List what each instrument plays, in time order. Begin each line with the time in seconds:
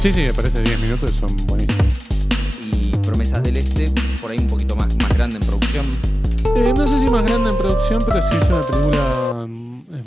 Already playing: 808-style bass D1
0.04 closed hi-hat
0.14 808-style bass D1, closed hi-hat
0.24 closed hi-hat
0.30 closed hi-hat
0.35 808-style bass F1, closed hi-hat
0.40 closed hi-hat
0.45 808-style bass D1, closed hi-hat
0.55 closed hi-hat
0.66 snare, closed hi-hat
0.76 closed hi-hat
0.87 closed hi-hat
0.97 closed hi-hat
1.07 808-style bass D1, closed hi-hat
1.18 closed hi-hat
1.28 closed hi-hat
1.38 closed hi-hat
1.48 808-style bass G1, closed hi-hat
1.59 closed hi-hat
1.69 808-style bass G2, snare, closed hi-hat
1.79 kick, closed hi-hat
1.90 closed hi-hat
1.95 closed hi-hat
2.00 closed hi-hat
2.05 closed hi-hat
2.11 808-style bass G1, open hi-hat
2.21 closed hi-hat
2.31 snare, closed hi-hat
2.42 closed hi-hat
2.52 closed hi-hat
2.62 closed hi-hat
2.73 808-style bass A#1, closed hi-hat
2.83 closed hi-hat
2.93 808-style bass G2, closed hi-hat
3.04 closed hi-hat
3.14 808-style bass C2, closed hi-hat
3.24 closed hi-hat
3.34 808-style bass C3, closed hi-hat
3.45 808-style bass C2, closed hi-hat
3.55 closed hi-hat
3.61 closed hi-hat
3.66 closed hi-hat
3.71 closed hi-hat
3.76 808-style bass C2, closed hi-hat
3.86 closed hi-hat
3.97 snare, closed hi-hat
4.07 closed hi-hat
4.18 closed hi-hat
4.28 closed hi-hat
4.38 808-style bass C2, closed hi-hat
4.49 closed hi-hat
4.59 closed hi-hat
4.69 closed hi-hat
4.80 808-style bass A1, closed hi-hat
4.90 closed hi-hat
5.00 808-style bass A1, snare, closed hi-hat
5.10 kick, closed hi-hat
5.21 closed hi-hat
5.31 closed hi-hat
5.42 808-style bass A1, open hi-hat
5.52 closed hi-hat
5.62 snare, closed hi-hat
5.73 closed hi-hat
5.83 closed hi-hat
5.93 closed hi-hat
6.04 808-style bass G1, closed hi-hat
6.24 808-style bass A1, closed hi-hat
6.31 closed hi-hat
6.38 closed hi-hat
6.45 808-style bass D1, synth keys A4, closed hi-hat
6.56 closed hi-hat
6.66 synth keys G4, closed hi-hat
6.76 808-style bass D1, closed hi-hat
6.86 synth keys A4, closed hi-hat
6.92 closed hi-hat
6.97 808-style bass F1, closed hi-hat
7.02 closed hi-hat
7.07 808-style bass D1, synth keys A#4, closed hi-hat
7.17 closed hi-hat
7.28 synth keys C5, snare, closed hi-hat
7.38 closed hi-hat
7.49 closed hi-hat
7.59 closed hi-hat
7.69 808-style bass D1, synth keys D5, closed hi-hat
7.80 closed hi-hat
7.90 closed hi-hat
8.00 closed hi-hat
8.11 808-style bass G1, synth keys E5, closed hi-hat
8.21 closed hi-hat
8.31 808-style bass G2, synth keys D5, snare, closed hi-hat
8.41 kick, closed hi-hat
8.52 synth keys C5, closed hi-hat
8.57 closed hi-hat
8.62 closed hi-hat
8.67 closed hi-hat
8.73 808-style bass G1, synth keys D5, open hi-hat
8.83 closed hi-hat
8.93 synth keys C5, snare, closed hi-hat
9.04 closed hi-hat
9.15 closed hi-hat
9.24 closed hi-hat